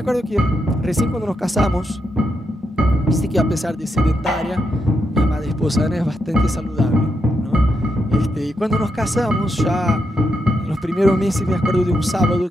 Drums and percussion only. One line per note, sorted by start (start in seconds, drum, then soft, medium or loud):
0.07 taiko high soft
0.23 taiko high medium
0.37 taiko loud
0.37 taiko low-mid medium
0.37 taiko mid medium
0.37 taiko high medium
0.37 high woodblock medium
0.52 taiko low-mid medium
0.52 taiko mid medium
0.67 taiko low-mid medium
0.67 taiko mid medium
0.67 taiko high medium
0.84 taiko high soft
0.97 taiko low-mid medium
0.97 taiko mid medium
0.97 taiko high medium
0.97 high woodblock soft
1.29 taiko high soft
1.44 taiko high soft
1.57 taiko loud
1.57 taiko low-mid medium
1.57 taiko mid loud
1.57 taiko high medium
1.57 high woodblock medium
1.90 taiko high soft
2.04 taiko high soft
2.17 taiko low-mid medium
2.17 taiko mid medium
2.17 taiko high medium
2.17 high woodblock soft
2.49 taiko high soft
2.63 taiko high soft
2.78 taiko loud
2.78 taiko low-mid medium
2.78 taiko mid medium
2.78 taiko high medium
2.78 high woodblock medium
2.92 taiko low-mid medium
2.92 taiko mid medium
3.07 taiko low-mid loud
3.07 taiko mid medium
3.07 taiko high medium
3.24 taiko high medium
3.37 taiko low-mid medium
3.37 taiko mid medium
3.37 taiko high medium
3.37 high woodblock soft
3.69 taiko high soft
3.84 taiko high soft
3.96 taiko loud
3.96 taiko low-mid medium
3.96 taiko mid loud
3.96 taiko high medium
3.96 high woodblock medium
4.26 taiko rim medium
4.26 taiko high soft
4.28 taiko rim medium
4.43 taiko high medium
4.56 taiko low-mid medium
4.56 taiko mid medium
4.56 taiko high medium
4.56 high woodblock soft
4.72 taiko low-mid medium
4.72 taiko mid medium
4.86 taiko low-mid medium
4.86 taiko mid medium
4.86 taiko high medium
5.02 taiko high medium
5.16 taiko loud
5.16 taiko low-mid loud
5.16 taiko mid medium
5.16 taiko high medium
5.16 high woodblock medium
5.46 taiko low-mid medium
5.46 taiko mid medium
5.61 taiko low-mid medium
5.61 taiko mid medium
5.61 taiko high medium
5.76 taiko low-mid loud
5.76 taiko mid medium
5.76 taiko high medium
5.76 high woodblock soft
6.06 taiko high medium
6.21 taiko high medium
6.34 taiko medium
6.34 taiko low-mid medium
6.34 taiko mid loud
6.34 taiko high medium
6.34 high woodblock medium
6.65 taiko high medium
6.79 taiko low-mid medium
6.79 taiko mid medium
6.79 taiko high medium
6.93 taiko low-mid medium
6.93 taiko mid loud
6.93 taiko high medium
6.93 high woodblock soft
7.24 taiko low-mid medium
7.24 taiko mid medium
7.24 taiko high medium
7.38 taiko high medium
7.53 taiko medium
7.53 taiko low-mid medium
7.53 taiko mid medium
7.53 taiko high medium
7.53 high woodblock soft
7.68 taiko low-mid medium
7.68 taiko mid medium
7.82 taiko low-mid medium
7.82 taiko mid medium
7.82 taiko high medium
7.82 high woodblock soft
7.97 taiko low-mid medium
7.97 taiko mid medium
7.97 taiko high medium
8.12 taiko low-mid medium
8.12 taiko mid medium
8.12 taiko high medium
8.12 high woodblock soft
8.57 taiko high soft
8.70 taiko low-mid medium
8.70 taiko mid medium
8.70 taiko high medium
8.70 high woodblock soft
9.00 taiko low-mid medium
9.00 taiko mid medium
9.00 high woodblock soft
9.15 taiko low-mid medium
9.15 taiko mid medium
9.15 taiko high soft
9.15 high woodblock soft
9.30 taiko low-mid medium
9.30 taiko mid medium
9.30 taiko high medium
9.30 high woodblock soft
9.43 taiko low-mid medium
9.43 taiko mid medium
9.58 taiko low-mid medium
9.58 taiko mid medium
9.58 high woodblock soft
9.74 taiko high soft
9.74 high woodblock soft
9.87 taiko low-mid medium
9.87 taiko mid medium
9.87 taiko high medium
9.87 high woodblock medium
10.17 taiko low-mid medium
10.17 taiko mid medium
10.17 high woodblock soft
10.33 taiko high soft
10.33 high woodblock soft
10.46 taiko low-mid medium
10.46 taiko mid medium
10.46 taiko high medium
10.46 high woodblock soft
10.77 high woodblock soft
10.91 taiko high soft
10.91 high woodblock soft
11.05 taiko low-mid medium
11.05 taiko mid medium
11.05 taiko high medium
11.05 high woodblock medium
11.34 taiko low-mid medium
11.34 taiko mid medium
11.34 high woodblock soft
11.47 taiko low-mid medium
11.47 taiko mid medium
11.47 taiko high medium
11.52 high woodblock soft
11.62 taiko low-mid medium
11.62 taiko mid medium
11.62 taiko high medium
11.62 high woodblock medium
11.76 taiko low-mid medium
11.76 taiko mid medium
11.91 taiko low-mid medium
11.91 taiko mid medium
11.95 high woodblock soft
12.07 taiko high medium
12.07 high woodblock soft
12.19 taiko low-mid medium
12.19 taiko mid medium
12.19 taiko high medium
12.24 high woodblock medium